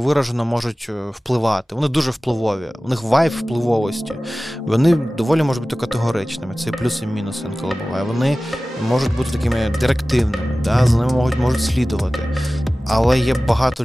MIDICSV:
0, 0, Header, 1, 5, 480
1, 0, Start_track
1, 0, Key_signature, -1, "minor"
1, 0, Tempo, 451128
1, 1965, Time_signature, 4, 2, 24, 8
1, 14617, End_track
2, 0, Start_track
2, 0, Title_t, "Ambient pad"
2, 0, Program_c, 0, 92
2, 1963, Note_on_c, 0, 50, 71
2, 2114, Note_on_c, 0, 57, 86
2, 2137, Note_on_c, 0, 60, 81
2, 2598, Note_on_c, 0, 65, 68
2, 3035, Note_on_c, 0, 72, 85
2, 5790, Note_on_c, 0, 52, 84
2, 5800, Note_off_c, 0, 65, 0
2, 5804, Note_off_c, 0, 50, 0
2, 5804, Note_off_c, 0, 57, 0
2, 6119, Note_on_c, 0, 58, 74
2, 6645, Note_on_c, 0, 67, 72
2, 9637, Note_off_c, 0, 52, 0
2, 9638, Note_on_c, 0, 50, 74
2, 9644, Note_off_c, 0, 58, 0
2, 9858, Note_on_c, 0, 57, 76
2, 10052, Note_on_c, 0, 65, 87
2, 11206, Note_off_c, 0, 67, 0
2, 13475, Note_on_c, 0, 52, 83
2, 13478, Note_off_c, 0, 57, 0
2, 13478, Note_off_c, 0, 65, 0
2, 13482, Note_off_c, 0, 50, 0
2, 13812, Note_on_c, 0, 58, 82
2, 13921, Note_on_c, 0, 67, 84
2, 14617, Note_off_c, 0, 52, 0
2, 14617, Note_off_c, 0, 58, 0
2, 14617, Note_off_c, 0, 60, 0
2, 14617, Note_off_c, 0, 67, 0
2, 14617, Note_off_c, 0, 72, 0
2, 14617, End_track
3, 0, Start_track
3, 0, Title_t, "Detuned saw bass"
3, 0, Program_c, 1, 39
3, 9640, Note_on_c, 1, 38, 84
3, 13465, Note_off_c, 1, 38, 0
3, 13476, Note_on_c, 1, 36, 89
3, 14617, Note_off_c, 1, 36, 0
3, 14617, End_track
4, 0, Start_track
4, 0, Title_t, "Riser"
4, 0, Program_c, 2, 103
4, 5806, Note_on_c, 2, 60, 70
4, 9645, Note_off_c, 2, 60, 0
4, 14617, End_track
5, 0, Start_track
5, 0, Title_t, "Drums"
5, 2444, Note_on_c, 9, 37, 92
5, 2551, Note_off_c, 9, 37, 0
5, 3318, Note_on_c, 9, 37, 90
5, 3424, Note_off_c, 9, 37, 0
5, 4363, Note_on_c, 9, 37, 93
5, 4470, Note_off_c, 9, 37, 0
5, 5239, Note_on_c, 9, 37, 100
5, 5345, Note_off_c, 9, 37, 0
5, 6288, Note_on_c, 9, 37, 102
5, 6394, Note_off_c, 9, 37, 0
5, 7164, Note_on_c, 9, 37, 100
5, 7270, Note_off_c, 9, 37, 0
5, 8203, Note_on_c, 9, 37, 105
5, 8309, Note_off_c, 9, 37, 0
5, 9076, Note_on_c, 9, 37, 100
5, 9183, Note_off_c, 9, 37, 0
5, 9640, Note_on_c, 9, 36, 109
5, 9747, Note_off_c, 9, 36, 0
5, 9884, Note_on_c, 9, 42, 52
5, 9990, Note_off_c, 9, 42, 0
5, 10034, Note_on_c, 9, 36, 57
5, 10124, Note_on_c, 9, 37, 100
5, 10124, Note_on_c, 9, 42, 31
5, 10141, Note_off_c, 9, 36, 0
5, 10231, Note_off_c, 9, 37, 0
5, 10231, Note_off_c, 9, 42, 0
5, 10365, Note_on_c, 9, 37, 63
5, 10365, Note_on_c, 9, 42, 54
5, 10471, Note_off_c, 9, 37, 0
5, 10471, Note_off_c, 9, 42, 0
5, 10514, Note_on_c, 9, 36, 101
5, 10520, Note_on_c, 9, 42, 32
5, 10620, Note_off_c, 9, 36, 0
5, 10626, Note_off_c, 9, 42, 0
5, 10758, Note_on_c, 9, 37, 36
5, 10839, Note_on_c, 9, 36, 99
5, 10845, Note_on_c, 9, 42, 53
5, 10864, Note_off_c, 9, 37, 0
5, 10945, Note_off_c, 9, 36, 0
5, 10951, Note_off_c, 9, 42, 0
5, 10998, Note_on_c, 9, 37, 97
5, 11104, Note_off_c, 9, 37, 0
5, 11324, Note_on_c, 9, 42, 54
5, 11431, Note_off_c, 9, 42, 0
5, 11477, Note_on_c, 9, 37, 50
5, 11561, Note_on_c, 9, 36, 117
5, 11583, Note_off_c, 9, 37, 0
5, 11667, Note_off_c, 9, 36, 0
5, 11802, Note_on_c, 9, 42, 53
5, 11908, Note_off_c, 9, 42, 0
5, 12043, Note_on_c, 9, 37, 106
5, 12043, Note_on_c, 9, 42, 30
5, 12150, Note_off_c, 9, 37, 0
5, 12150, Note_off_c, 9, 42, 0
5, 12283, Note_on_c, 9, 37, 65
5, 12283, Note_on_c, 9, 42, 53
5, 12390, Note_off_c, 9, 37, 0
5, 12390, Note_off_c, 9, 42, 0
5, 12433, Note_on_c, 9, 36, 61
5, 12438, Note_on_c, 9, 42, 31
5, 12539, Note_off_c, 9, 36, 0
5, 12544, Note_off_c, 9, 42, 0
5, 12759, Note_on_c, 9, 36, 101
5, 12764, Note_on_c, 9, 42, 53
5, 12865, Note_off_c, 9, 36, 0
5, 12871, Note_off_c, 9, 42, 0
5, 12917, Note_on_c, 9, 37, 102
5, 13023, Note_off_c, 9, 37, 0
5, 13158, Note_on_c, 9, 37, 62
5, 13243, Note_on_c, 9, 42, 54
5, 13264, Note_off_c, 9, 37, 0
5, 13350, Note_off_c, 9, 42, 0
5, 13477, Note_on_c, 9, 36, 118
5, 13584, Note_off_c, 9, 36, 0
5, 13719, Note_on_c, 9, 42, 52
5, 13825, Note_off_c, 9, 42, 0
5, 13871, Note_on_c, 9, 36, 60
5, 13961, Note_on_c, 9, 37, 105
5, 13961, Note_on_c, 9, 42, 30
5, 13977, Note_off_c, 9, 36, 0
5, 14067, Note_off_c, 9, 37, 0
5, 14067, Note_off_c, 9, 42, 0
5, 14203, Note_on_c, 9, 37, 62
5, 14203, Note_on_c, 9, 42, 54
5, 14309, Note_off_c, 9, 37, 0
5, 14309, Note_off_c, 9, 42, 0
5, 14349, Note_on_c, 9, 36, 103
5, 14354, Note_on_c, 9, 42, 31
5, 14456, Note_off_c, 9, 36, 0
5, 14461, Note_off_c, 9, 42, 0
5, 14617, End_track
0, 0, End_of_file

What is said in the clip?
виражено можуть е, впливати. Вони дуже впливові, у них вайб впливовості. Вони доволі можуть бути категоричними. Це плюс і мінус інколи буває. Вони можуть бути такими директивними, да? Mm-hmm. за ними можуть можуть слідувати. Але є багато